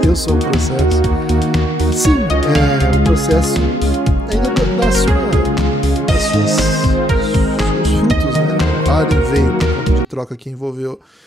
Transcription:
<<
  \new Staff \with { instrumentName = "Analog polysynth" } { \time 4/4 \key aes \mixolydian \tempo 4 = 119 r1 | des''8 ees''8 f''4 aes'4. r8 | r4. c''16 bes'16 aes'8 aes'4 r8 | ees''4 c''4 bes'4 aes'8. r16 |
ees''4 c''4 bes'4 bes'8. r16 | }
  \new Staff \with { instrumentName = "Analog polysynth" } { \time 4/4 \key aes \mixolydian r8 <bes ees' ges'>8 r8 <bes ees' ges'>16 <bes ees' ges'>8 r16 <bes ees' ges'>16 <bes ees' ges'>8 r16 <bes ees' ges'>16 <bes ees' ges'>16 | r8 <aes des' f'>8 r8 <aes des' aes'>16 <aes des' f'>8 r16 <aes des' f'>16 <aes des' f'>8 r16 <aes des' f'>16 <aes des' f'>16 | r8 <bes des' ges'>8 r8 <bes des' ges'>16 <bes des' ges'>16 r8 <aes des' f'>16 <aes des' f'>8 r16 <aes des' aes'>16 <aes des' f'>16 | r8 <aes c' ees'>8 r8 <aes c' f'>8 r8 <aes c' ees'>8 r8 <aes c' ees'>8 |
r8 <ges bes ees'>8 r8 <ges bes ees'>8 r8 <ges bes ges'>8 r8 <ges bes ges'>8 | }
  \new Staff \with { instrumentName = "Analog synth pad" } { \time 4/4 \key aes \mixolydian << { <bes ges'>1 | <aes f'>1 | <des' bes'>2 <aes f'>2 | <aes c'>1 |
<bes ges'>1 | } \\ { ees1 | des1 | ges2 des2 | ees1~ |
ees1 | } >> }
  \new Staff \with { instrumentName = "Analog synth bass" } { \clef bass \time 4/4 \key aes \mixolydian ees,16 r16 ees,16 r16 ees,16 r16 ees,16 ees,16 ees,16 r16 ees,16 r16 ees,16 r16 ees,16 r16 | des,16 r16 des,16 r16 des,16 r16 des,16 des,16 des,16 r16 des,16 r16 des,16 r16 des,16 r16 | ges,,16 r16 ges,,16 r16 ges,,16 r16 ges,,16 ges,,16 des,16 r16 des,16 r16 des,16 r16 des,16 r16 | aes,,16 r16 aes,16 r16 aes,,16 r16 aes,,16 r16 aes,,16 r16 aes,,16 r16 aes,,16 r16 des,16 r16 |
ees,16 r16 ees16 r16 ees,16 r16 ees,16 r16 ees,16 r16 ees,16 r16 ees,16 r16 c,16 r16 | }
  \new DrumStaff \with { instrumentName = "Drums" } \drummode { \time 4/4 <hh bd>8 hh16 hh16 <hh sn>8 hh16 hh16 <hh bd>8 hh16 hh16 <hh sn>8 hho16 hh16 | <hh bd>8 hh16 hh16 <hh sn>8 hh16 hh16 <hh bd>8 hh16 hh16 <hh sn>8 hho16 hh16 | <hh bd>8 hh16 hh16 <hc hh sn>8 hh16 hh16 <hh bd>8 <hh bd>16 hh16 <hc hh sn>8 hho16 hh16 | <cymc hh bd>8 hh8 <hc hh sn>8 <hh bd>8 <hh bd>8 <hh bd>8 <hc hh sn>8 hh8 |
<hh bd>8 hh8 <hc hh sn>8 hh8 <hh bd>8 hh8 <hc hh sn>8 <hh bd>8 | }
>>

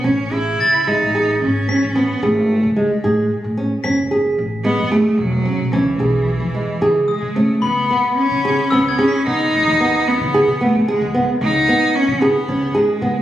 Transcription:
<<
  \new Staff \with { instrumentName = "Glockenspiel" } { \time 7/8 \key cis \minor \tempo 4 = 111 r4 a'''2 b'''8~ | b'''2 r4. | b'''2~ b'''8 r4 | r2 r8 dis'''4 |
b''2 e'''16 gis'''16 b'''4~ | b'''4 r2 r8 | r2. r8 | }
  \new Staff \with { instrumentName = "Nylon-string guitar" } { \time 7/8 \key cis \minor cis'8 gis'4 gis8 gis'4 cis'8 | cis'8 gis'4 gis8 gis'4 cis'8 | cis'8 gis'4 gis8 gis'4 cis'8 | cis'8 gis'4 gis8 gis'4 cis'8 |
r8 b4 gis'8 cis'8 gis'8 b8 | r8 b4 gis'8 b8 gis'8 b8 | r8 b4 gis'8 cis'8 gis'8 b8 | }
  \new Staff \with { instrumentName = "Cello" } { \time 7/8 \key cis \minor cis'8 e'4 dis'4 cis'4 | b8 a4 gis4. r8 | r4. b8 a8 fis4 | e2~ e8 gis8 a8 |
b4 cis'4 b8 cis'8 dis'8~ | dis'4 b4 a8 gis8. r16 | dis'4 cis'8 b4 gis4 | }
  \new Staff \with { instrumentName = "Upright bass" } { \clef bass \time 7/8 \key cis \minor a,,4 cis,8. a,,8. gis,,8 r16 a,,16~ | a,,16 r16 gis,,8. cis,8 r16 a,8 r16 a,8 r16 | fis,,4 a,,8. fis,,8. e,,8 r16 b,,16 | cis,8 b,,8. e,8 r16 cis8 r16 cis8 r16 |
cis,8 r8. cis8 r16 cis,8 r8 cis16 r16 | cis,16 dis,4 cis8 cis16 r16 cis16 r16 cis,8 r16 | cis,8 r8. cis8 r16 cis,8 r8 cis16 r16 | }
>>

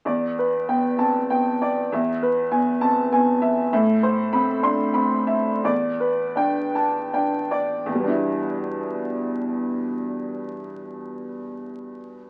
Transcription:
<<
  \new Staff \with { instrumentName = "Upright piano" } { \time 3/4 \key e \minor \tempo 4 = 84 << { r4. a''8 r4 | r4. a''8 r4 | r4. c'''8 r4 | r4. a''8 r4 |
<e, b, g b d' e'>2.~ | <e, b, g b d' e'>2. | } \\ { d''8 b'8 g''4 g''8 d''8 | e''8 b'8 gis''4 gis''8 e''8 | e''8 c''8 b''4 b''8 e''8 | d''8 b'8 g''4 g''8 d''8 |
r2. | r2. | } >> }
  \new Staff \with { instrumentName = "Upright piano" } { \time 3/4 \key e \minor e,4 b8 c'8 b4 | e,4 b8 c'8 b4 | a,4 c'8 d'8 c'4 | e,4 d'4 d'4 |
r2. | r2. | }
>>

